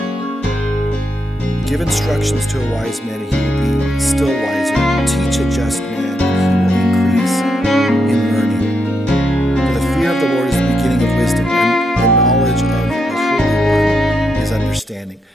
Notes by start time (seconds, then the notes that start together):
Already playing: F#3 A#3 C#4 G#4 C#5
0.19 A#3 C#4 G#4
0.42 G#1 G#2 D#3 G#3 C4 D#4 G#4 C5
0.91 G#3 C4 D#4 G#4
1.39 A#1 G#3 C4 D#4 G#4
1.64 G#1 G#3 C4 D#4 G#4
1.87 G#1 G#2 D#3 G#3 C4 D#4 G#4
2.35 G#3 C4 D#4 G#4 C5
2.60 G#3 C4 D#4 G#4 A#4
2.83 G#3 C4 D#4 G#4
3.31 C#2 C#3 G#3 C#4 D#4 G#4
3.79 G#3 C#4 D#4 G#4
4.03 C#4 D#4 G#4
4.27 G#3 C#4 D#4 G#4
4.50 C#4 D#4 G#4
4.75 C#2 C#3 F3 A#3 C#4 F4
4.98 C#4
5.24 F3 A#3 C#4 F4
5.72 F3 A#3 C#4 F4
5.95 A#3 C#4 F4
6.19 F#2 C#3 F#3 A#3 C#4 F#4
6.69 F#3 A#3 C#4 F#4
7.17 F#3 A#3 C4 C#4 F#4
7.40 F#3 A#3 C#4 F#4
7.64 G#2 C#3 G#3 C#4 D#4 G#4
7.88 A#3
8.11 G#3 C#4 D#4 G#4
8.35 G#3 C#4 D#4 G#4
8.59 G#2 G#3 C4 D#4 A#4
8.85 C4 D#4 A#4
9.07 C#2 C#3 F3 G#3 C#4 F4 A#4
9.55 F3 G#3 C4 C#4 F4
9.78 C4 C#4 F4
9.82 G#3
10.01 F3 G#3 C#4 G#4
10.05 F4
10.28 G#3 C#4 F4
10.52 A#1 A#2 F3 A#3 C#4 F4
10.99 F3 A#3 C#4 D#4 F4
11.24 A#3 C#4 F4
11.47 F3 A#3 C#4 F4
11.72 A#3 C#4 F4
11.96 A#1 A#2 D#3 A#3 C#4 G4
12.44 D#3 A#3 C#4
12.48 G4
12.69 A#3 C#4 G4
12.90 D#3 A#3 D#4
12.94 C#4 G4
13.13 C#4 F4 G4
13.18 A#3
13.38 G#1 G#2 C#3 G#3 C#4 D#4 G#4
13.87 G#3 C#4 D#4 G#4
14.10 G#3 C#4 D#4 G#4
14.34 G#1 G#3 C4 D#4 G#4
14.60 G#3 C4 D#4 G#4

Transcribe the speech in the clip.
Give instructions to a wise man, and he will be still wiser. Teach a just man, and he will increase in learning. For the fear of the Lord is the beginning of wisdom, and the knowledge of the Holy One is understanding.